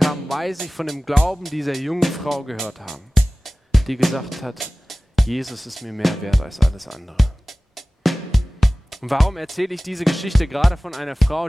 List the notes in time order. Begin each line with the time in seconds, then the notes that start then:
0.02 snare, closed hi-hat, shaker
0.31 closed hi-hat
0.59 closed hi-hat, shaker
0.88 closed hi-hat, shaker
1.17 kick, closed hi-hat, shaker
1.46 closed hi-hat
1.74 closed hi-hat
2.02 snare, closed hi-hat, shaker
2.31 closed hi-hat
2.59 closed hi-hat, shaker
2.88 closed hi-hat, shaker
3.17 kick, closed hi-hat, shaker
3.46 closed hi-hat
3.74 kick, snare, closed hi-hat
4.03 snare, closed hi-hat, shaker
4.32 snare, closed hi-hat
4.60 closed hi-hat, shaker
4.90 closed hi-hat
5.18 kick, closed hi-hat
5.47 closed hi-hat
5.76 closed hi-hat
6.05 snare, closed hi-hat
6.33 kick, closed hi-hat
6.62 kick, closed hi-hat
6.91 closed hi-hat
7.19 kick, closed hi-hat
7.48 closed hi-hat
7.77 closed hi-hat
8.06 snare, closed hi-hat
8.34 kick, closed hi-hat
8.63 kick, closed hi-hat
8.92 closed hi-hat
9.20 kick, closed hi-hat
9.49 closed hi-hat
9.79 closed hi-hat
10.07 snare, closed hi-hat
10.35 kick, closed hi-hat
10.64 kick, closed hi-hat
10.93 closed hi-hat
11.22 kick, closed hi-hat